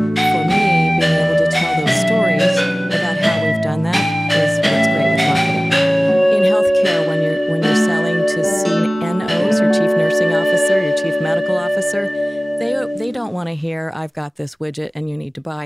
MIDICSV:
0, 0, Header, 1, 4, 480
1, 0, Start_track
1, 0, Key_signature, 2, "major"
1, 0, Tempo, 692042
1, 334, Time_signature, 4, 2, 24, 8
1, 3216, Tempo, 735294
1, 4656, Tempo, 801068
1, 5616, Tempo, 859599
1, 6096, Tempo, 882353
1, 8763, End_track
2, 0, Start_track
2, 0, Title_t, "Pan flute"
2, 0, Program_c, 0, 75
2, 114, Note_on_c, 0, 78, 85
2, 338, Note_off_c, 0, 78, 0
2, 342, Note_on_c, 0, 79, 96
2, 697, Note_on_c, 0, 74, 93
2, 708, Note_off_c, 0, 79, 0
2, 1067, Note_on_c, 0, 78, 92
2, 1077, Note_off_c, 0, 74, 0
2, 1295, Note_on_c, 0, 76, 88
2, 1305, Note_off_c, 0, 78, 0
2, 1655, Note_on_c, 0, 73, 90
2, 1666, Note_off_c, 0, 76, 0
2, 1777, Note_on_c, 0, 71, 81
2, 1787, Note_off_c, 0, 73, 0
2, 2015, Note_on_c, 0, 74, 81
2, 2025, Note_off_c, 0, 71, 0
2, 2236, Note_on_c, 0, 76, 95
2, 2247, Note_off_c, 0, 74, 0
2, 2514, Note_off_c, 0, 76, 0
2, 2729, Note_on_c, 0, 79, 91
2, 2980, Note_on_c, 0, 74, 83
2, 2991, Note_off_c, 0, 79, 0
2, 3210, Note_on_c, 0, 76, 94
2, 3220, Note_off_c, 0, 74, 0
2, 3568, Note_on_c, 0, 78, 92
2, 3578, Note_off_c, 0, 76, 0
2, 3681, Note_on_c, 0, 79, 87
2, 3691, Note_off_c, 0, 78, 0
2, 3916, Note_on_c, 0, 73, 94
2, 3926, Note_off_c, 0, 79, 0
2, 4659, Note_on_c, 0, 74, 81
2, 4668, Note_off_c, 0, 73, 0
2, 5118, Note_off_c, 0, 74, 0
2, 5122, Note_on_c, 0, 74, 80
2, 5829, Note_off_c, 0, 74, 0
2, 6086, Note_on_c, 0, 74, 86
2, 8059, Note_off_c, 0, 74, 0
2, 8763, End_track
3, 0, Start_track
3, 0, Title_t, "Steel-string acoustic guitar"
3, 0, Program_c, 1, 25
3, 0, Note_on_c, 1, 38, 69
3, 0, Note_on_c, 1, 50, 57
3, 0, Note_on_c, 1, 57, 53
3, 0, Note_on_c, 1, 62, 55
3, 0, Note_on_c, 1, 66, 60
3, 309, Note_off_c, 1, 57, 0
3, 313, Note_off_c, 1, 66, 0
3, 335, Note_off_c, 1, 38, 0
3, 339, Note_on_c, 1, 40, 70
3, 344, Note_on_c, 1, 67, 62
3, 360, Note_off_c, 1, 62, 0
3, 811, Note_off_c, 1, 50, 0
3, 818, Note_on_c, 1, 52, 63
3, 1305, Note_on_c, 1, 62, 61
3, 1307, Note_off_c, 1, 67, 0
3, 1310, Note_on_c, 1, 67, 65
3, 1765, Note_off_c, 1, 40, 0
3, 1768, Note_on_c, 1, 42, 60
3, 2008, Note_off_c, 1, 42, 0
3, 2010, Note_on_c, 1, 43, 65
3, 2223, Note_off_c, 1, 52, 0
3, 2228, Note_off_c, 1, 62, 0
3, 2228, Note_off_c, 1, 67, 0
3, 2244, Note_on_c, 1, 45, 70
3, 2250, Note_off_c, 1, 43, 0
3, 2250, Note_on_c, 1, 64, 65
3, 2726, Note_on_c, 1, 50, 59
3, 2728, Note_off_c, 1, 45, 0
3, 3187, Note_off_c, 1, 64, 0
3, 3211, Note_on_c, 1, 45, 72
3, 3214, Note_off_c, 1, 50, 0
3, 3217, Note_on_c, 1, 52, 57
3, 3220, Note_on_c, 1, 55, 61
3, 3227, Note_on_c, 1, 61, 58
3, 3229, Note_on_c, 1, 67, 68
3, 3675, Note_off_c, 1, 45, 0
3, 3677, Note_on_c, 1, 47, 62
3, 3909, Note_off_c, 1, 47, 0
3, 3911, Note_on_c, 1, 49, 60
3, 4134, Note_off_c, 1, 52, 0
3, 4138, Note_off_c, 1, 61, 0
3, 4139, Note_off_c, 1, 67, 0
3, 4152, Note_on_c, 1, 38, 69
3, 4158, Note_off_c, 1, 49, 0
3, 4159, Note_on_c, 1, 66, 69
3, 4164, Note_off_c, 1, 55, 0
3, 4648, Note_on_c, 1, 50, 63
3, 5120, Note_on_c, 1, 57, 59
3, 5125, Note_off_c, 1, 66, 0
3, 5126, Note_on_c, 1, 62, 58
3, 5132, Note_on_c, 1, 66, 65
3, 5606, Note_off_c, 1, 57, 0
3, 5609, Note_on_c, 1, 55, 58
3, 5730, Note_off_c, 1, 55, 0
3, 5730, Note_on_c, 1, 57, 45
3, 6067, Note_off_c, 1, 62, 0
3, 6070, Note_off_c, 1, 66, 0
3, 6088, Note_off_c, 1, 38, 0
3, 6094, Note_off_c, 1, 57, 0
3, 6095, Note_on_c, 1, 38, 60
3, 6140, Note_off_c, 1, 50, 0
3, 6147, Note_on_c, 1, 50, 60
3, 6202, Note_on_c, 1, 57, 56
3, 6255, Note_on_c, 1, 62, 54
3, 6310, Note_on_c, 1, 66, 52
3, 8090, Note_off_c, 1, 38, 0
3, 8142, Note_off_c, 1, 50, 0
3, 8197, Note_off_c, 1, 57, 0
3, 8250, Note_off_c, 1, 62, 0
3, 8305, Note_off_c, 1, 66, 0
3, 8763, End_track
4, 0, Start_track
4, 0, Title_t, "Upright bass"
4, 0, Program_c, 2, 32
4, 0, Note_on_c, 2, 33, 86
4, 306, Note_off_c, 2, 33, 0
4, 333, Note_on_c, 2, 40, 98
4, 1263, Note_off_c, 2, 40, 0
4, 1290, Note_on_c, 2, 35, 91
4, 2220, Note_off_c, 2, 35, 0
4, 2250, Note_on_c, 2, 33, 95
4, 3190, Note_off_c, 2, 33, 0
4, 3220, Note_on_c, 2, 33, 93
4, 4138, Note_off_c, 2, 33, 0
4, 8763, End_track
0, 0, End_of_file